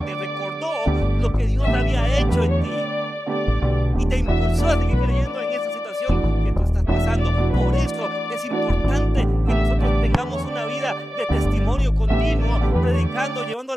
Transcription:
Already playing: D3 A3 B3 G4
0.03 D5 D6
0.68 D5 D6
0.85 D2 D3 A3 B3 G4
1.01 G1
1.34 G#1
1.66 A1 D3 A3 B3 G4 E5 E6
1.98 D5 D6
2.17 D3 A3 B3 G4
2.29 E2 D3 A3 B3 G4 B4 B5
2.50 C#5 C#6
2.63 D5 D6
3.26 D3 A3 B3 G4 D5 D6
3.48 A1
3.62 B1 D3 A3 B3 G4
3.93 D#1 D3 A3 B3 G4
4.26 E1 E3 A3 D4 F#4 E5 E6
4.58 E3 A3 D4 F#4 D5 D6
4.92 B1 B4 B5
5.11 C#5 C#6
5.26 D5 D6
5.91 D5 D6
6.09 E1 E3 A3 D4 F#4
6.23 G#1
6.56 D#1
6.87 E1 E3 A3 D4 F#4 E5 E6
7.20 D5 D6
7.37 E3 A3 D4 F#4
7.52 B1 E3 A3 D4 F#4 B4 B5
7.73 C#5 C#6
7.86 D5 D6
8.50 E3 A3 D4 F#4 D5 D6
8.70 E1
8.84 G#1 E3 A3 D4 F#4
9.16 A1 D3 A3 B3 G4
9.47 D3 A3 B3 G4 E5 E6
9.81 D3 A3 B3 G4 D5 D6
10.14 E2 B4 B5
10.32 C#5 C#6
10.47 D5 D6
11.12 D5 D6
11.29 D2 D3 A3 B3 G4
11.45 G1
11.77 G#1
12.09 A1 D3 A3 B3 G4 E5 E6
12.42 D5 D6
12.61 D3 A3 B3 G4
12.72 E2 D3 A3 B3 G4 B4 B5
12.94 C#5 C#6
13.07 D5 D6

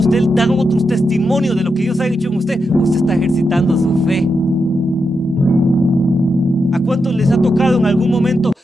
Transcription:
Already playing: D3 F#3
0.00 A3 B3
0.05 F#4
2.69 D#3 G3 A3
2.74 C4 F4
3.57 D3 F#3
3.63 G#3 B3
3.69 E4
5.37 C#3 F#3
5.43 A3 B3
5.49 E4
7.20 C#3 F#3
7.27 D3 A3 B3
7.33 F#4

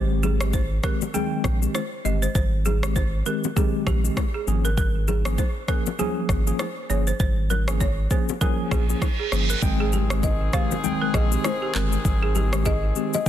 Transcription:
Already playing: G#1 D#3 G#3 C4 G4
0.23 G#4, low bongo, low conga, shaker
0.41 D#3 G#3 C4 G4, cross-stick, shaker
0.53 C5, kick, high bongo, shaker
0.83 D#3 G#3 C4 G4 A#4, kick, cross-stick, shaker
1.02 low bongo, shaker
1.14 D#3 G#3 C4 G#4 G5, low conga, shaker
1.44 A#1, kick, cross-stick, low bongo, shaker
1.62 D#3 G#3 C4 G4, shaker
1.75 C5, cross-stick, high bongo, shaker
2.05 G1 D#3 G#3 C4 G4 D#5, shaker
2.22 C5, shaker
2.35 G#1 C5, kick, low conga, shaker
2.65 G#4, low bongo, low conga, shaker
2.83 D#3 G#3 C4 G4, cross-stick, shaker
2.96 C5, kick, high bongo, shaker
3.26 D#3 G#3 C4 G4 A#4, shaker
3.44 low bongo, shaker
3.56 D#3 G#3 C4 G4 G#4, kick, low conga, shaker
3.87 A#1 G4, kick, cross-stick, low bongo, shaker
4.04 D#3 G#3 C4 G4, shaker
4.17 kick, cross-stick, high bongo, shaker
4.34 G#4
4.47 G#1 F3 A#3 C#4 G#4, shaker
4.65 A#4, shaker
4.77 A#4, kick, low conga, shaker
5.08 G#4, low bongo, low conga, shaker
5.25 F3 A#3 C#4 G#4, cross-stick, shaker
5.38 C5, kick, high bongo, shaker
5.68 F3 A#3 C#4 G#4 A#4, kick, cross-stick, shaker
5.86 low bongo, shaker
5.99 F3 A#3 C#4 G#4, low conga, shaker
6.29 G#1, kick, cross-stick, low bongo, shaker
6.47 F3 A#3 C#4 G#4, shaker
6.59 C5, cross-stick, high bongo, shaker
6.90 G1 F3 A#3 C#4 G#4 C#5, shaker
7.07 C5, shaker
7.20 G#1 C5, kick, low conga, shaker
7.50 A#4, low bongo, low conga, shaker
7.68 F3 A#3 C#4 G#4, cross-stick, shaker
7.80 C#5, kick, high bongo, shaker
8.11 F3 A#3 C#4 G#4 C5, kick, shaker
8.29 low bongo, shaker
8.41 F3 A#3 C#4 G#4 A#4, kick, reverse cymbal, low conga, shaker
8.71 A#1 G#4, kick, cross-stick, low bongo, shaker
8.89 F3 A#3 C#4 G#4, shaker
9.02 kick, cross-stick, high bongo, shaker
9.19 G#4
9.32 G1 F3 A#3 C#4 G#4, cross-stick, shaker
9.50 A#4, shaker
9.62 G#1 D#3 G#3 C4 G#4 G5, kick, impact, low conga, shaker
9.80 G#4
9.93 G4, low conga, shaker
10.10 D#3 G#3 C4 G4, cross-stick, shaker
10.23 D#5, kick, high bongo, shaker
10.53 D#3 G#3 C4 G4 C5 F5, kick, cross-stick, shaker
10.71 low bongo, shaker
10.83 D#3 G#3 C4 G5, low conga, shaker
11.02 A#4
11.14 A#1 G#4 D#5, kick, cross-stick, low bongo, shaker
11.31 D#3 G#3 C4 G4, shaker
11.44 C5, cross-stick, high bongo, shaker
11.62 G4
11.74 G1 D#3 G#3 C4 G4 A#4, clap, shaker
11.92 shaker
12.05 G#1, kick, low conga, shaker
12.23 G#4
12.35 G4, low conga, shaker
12.53 D#3 G#3 C4 G4, cross-stick, shaker
12.65 G#4 D#5, kick, high bongo, shaker
12.96 D#3 G#3 C4 G4, shaker
13.13 D#5, low bongo, shaker

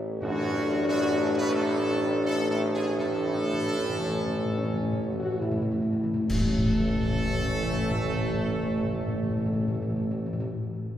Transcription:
Already playing: A1
0.22 A1 F#2 A2 A3 D4 F#4
0.87 F#2 F#4
1.38 B2 B4
1.54 A2 A4
2.25 A2 A4
2.49 A2 A4
2.73 G#2 G#4
2.98 A2 A4
3.09 A2
3.26 A2
3.35 A2
3.44 A2
3.53 A2
3.62 A2
3.72 A2
3.77 A2 C#4
3.89 A2
3.99 A2
4.08 A2
4.18 A2
4.27 A2
4.37 A2
4.45 A2
4.55 A2 C#4
4.64 A2
4.73 A2
4.83 A2
4.93 A2
5.03 A2
5.12 A2
5.19 A2 F#4
5.32 A2
5.39 A2 E4
5.51 A2
5.62 A2
5.72 A2
5.82 A2
5.93 A2
6.03 A2
6.14 A2
6.26 A1 A2 A3 C#4 A4
6.30 concert bass drum, crash
6.36 A2
6.43 A2
6.51 A2
6.58 A2
6.66 A2
6.72 A2
6.80 A2
6.88 A2
6.95 A2
7.02 A2
7.10 A2
7.17 A2
7.25 A2
7.33 A2
7.40 A2
7.47 A2
7.54 A2
7.62 A2
7.70 A2
7.76 A2
7.84 A2
7.91 A2
7.98 A2
8.05 A2
8.13 A2
8.20 A2
8.27 A2
8.34 A2
8.41 A2
8.48 A2
8.56 A2
8.63 A2
8.71 A2
8.78 A2
8.85 A2
8.93 A2
9.01 A2
9.08 A2
9.16 A2
9.23 A2
9.30 A2
9.38 A2
9.46 A2
9.53 A2
9.60 A2
9.68 A2
9.74 A2
9.82 A2
9.89 A2
9.96 A2
10.04 A2
10.11 A2
10.19 A2
10.26 A2
10.33 A2
10.40 A2

